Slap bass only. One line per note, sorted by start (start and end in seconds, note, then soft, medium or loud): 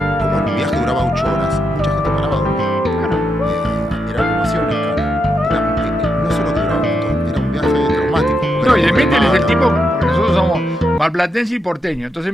0.00 0.12 G1 medium
0.19 0.38 G1 loud
0.46 0.65 G2 loud
0.72 0.92 D2 medium
0.99 1.18 F1 medium
1.26 1.45 G1 loud
1.52 1.71 G1 medium
1.79 1.98 G1 medium
2.05 2.24 G1 medium
2.32 2.51 G1 loud
2.58 2.77 G2 medium
2.85 3.04 E2 medium
3.12 3.50 A1 loud
3.64 3.84 A1 medium
3.91 4.10 A1 loud
4.17 4.37 A1 medium
4.44 4.63 A1 loud
4.71 4.90 A2 loud
4.97 5.16 D2 medium
5.24 5.43 G1 loud
5.50 5.69 A1 loud
5.77 5.96 A1 loud
6.03 6.22 A1 loud
6.30 6.49 A1 medium
6.56 6.75 A1 loud
6.83 7.11 A2 medium
7.10 7.29 E2 medium
7.36 7.55 C2 medium
7.63 7.82 D2 loud
7.89 8.08 D2 loud
8.16 8.35 D2 medium
8.42 8.61 D3 medium
8.69 8.88 D2 loud
8.95 9.14 D2 loud
9.22 9.41 D2 medium
9.48 9.86 E2 loud
10.01 10.21 E2 loud
10.28 10.47 E2 loud
10.55 10.74 E3 loud
10.81 10.98 E2 loud